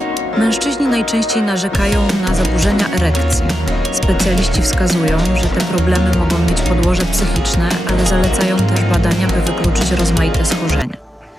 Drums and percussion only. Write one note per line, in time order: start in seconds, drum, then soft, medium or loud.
0.17 closed hi-hat medium
1.75 kick loud
1.75 closed hi-hat loud
1.75 crash loud
1.75 ride medium
1.92 kick loud
1.92 cross-stick soft
1.92 closed hi-hat medium
1.92 ride medium
2.09 snare loud
2.09 closed hi-hat medium
2.09 ride medium
2.27 cross-stick soft
2.27 closed hi-hat medium
2.27 ride medium
2.37 snare soft
2.45 closed hi-hat loud
2.45 ride medium
2.62 kick medium
2.62 snare soft
2.62 closed hi-hat medium
2.62 ride medium
2.72 cross-stick soft
2.80 snare loud
2.80 closed hi-hat medium
2.80 ride medium
2.97 closed hi-hat medium
2.97 ride medium
3.15 closed hi-hat loud
3.15 ride loud
3.33 kick loud
3.33 cross-stick soft
3.33 closed hi-hat medium
3.33 ride medium
3.50 snare loud
3.50 closed hi-hat medium
3.50 ride medium
3.68 cross-stick soft
3.68 closed hi-hat medium
3.68 ride medium
3.85 closed hi-hat medium
3.85 ride medium
4.03 kick loud
4.03 closed hi-hat medium
4.03 ride medium
4.20 snare loud
4.20 closed hi-hat medium
4.20 ride medium
4.30 snare soft
4.38 snare medium
4.38 closed hi-hat medium
4.38 ride medium
4.48 ride soft
4.55 kick loud
4.55 closed hi-hat loud
4.55 ride medium
4.73 kick loud
4.73 cross-stick soft
4.73 closed hi-hat medium
4.73 ride medium
4.90 snare loud
4.90 closed hi-hat medium
4.90 ride medium
5.08 cross-stick soft
5.08 closed hi-hat medium
5.08 ride medium
5.17 snare soft
5.25 closed hi-hat medium
5.25 ride medium
5.43 kick medium
5.43 snare soft
5.43 closed hi-hat medium
5.43 ride medium
5.52 cross-stick soft
5.60 snare loud
5.60 closed hi-hat medium
5.60 ride medium
5.78 closed hi-hat medium
5.78 ride medium
5.95 closed hi-hat medium
5.95 ride medium
6.13 kick loud
6.13 cross-stick soft
6.13 closed hi-hat medium
6.13 ride medium
6.30 snare loud
6.30 closed hi-hat medium
6.30 ride medium
6.48 cross-stick soft
6.48 closed hi-hat medium
6.48 ride medium
6.57 snare medium
6.66 closed hi-hat medium
6.66 ride medium
6.83 kick loud
6.83 closed hi-hat medium
6.83 ride medium
7.01 snare loud
7.01 closed hi-hat medium
7.01 ride medium
7.11 snare medium
7.18 snare medium
7.18 closed hi-hat medium
7.18 ride medium
7.27 ride soft
7.36 kick loud
7.36 closed hi-hat medium
7.36 ride loud
7.54 kick loud
7.54 cross-stick soft
7.54 closed hi-hat medium
7.54 ride medium
7.71 snare loud
7.71 closed hi-hat medium
7.71 ride medium
7.89 cross-stick soft
7.89 closed hi-hat medium
7.89 ride medium
7.98 snare soft
8.06 closed hi-hat medium
8.06 ride medium
8.24 kick medium
8.24 snare soft
8.24 closed hi-hat medium
8.24 ride medium
8.33 cross-stick soft
8.41 snare loud
8.41 closed hi-hat medium
8.41 ride medium
8.57 closed hi-hat medium
8.57 ride medium
8.76 closed hi-hat loud
8.76 ride medium
8.94 kick loud
8.94 cross-stick soft
8.94 closed hi-hat medium
8.94 ride medium
9.11 snare loud
9.11 closed hi-hat medium
9.11 ride loud
9.29 cross-stick soft
9.29 closed hi-hat medium
9.29 ride medium
9.47 closed hi-hat medium
9.47 ride medium
9.64 kick loud
9.64 closed hi-hat medium
9.64 ride medium
9.81 snare loud
9.81 closed hi-hat medium
9.81 ride loud
9.90 snare soft
9.99 snare medium
9.99 closed hi-hat medium
9.99 ride medium
10.08 ride soft
10.17 kick loud
10.17 closed hi-hat loud
10.17 ride medium
10.34 kick loud
10.34 cross-stick soft
10.34 closed hi-hat medium
10.34 ride medium
10.51 snare loud
10.51 closed hi-hat loud
10.51 ride medium
10.69 cross-stick soft
10.69 closed hi-hat medium
10.69 ride medium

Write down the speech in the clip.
Mężczyźni najczęściej narzekają na zaburzenia erekcji. Specjaliści wskazują, że te problemy mogą mieć podłoże psychiczne, ale zalecają też badania, by wykluczyć rozmaite schorzenia.